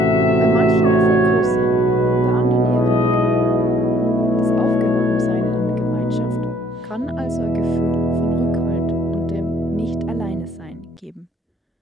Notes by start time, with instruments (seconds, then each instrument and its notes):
Already playing: tuba A1, trombone C3, euphonium A3, french horn section F#4, flugelhorn E5
0.84 flugelhorn C#5
1.42 tuba B1, trombone B2, euphonium G#3, flugelhorn B4
2.64 french horn section E4, flugelhorn D#5
3.98 euphonium A3, flugelhorn C#5
5.41 french horn section D#4, flugelhorn B4
7.01 tuba E2, trombone B2, euphonium G#3, french horn section E4, flugelhorn E5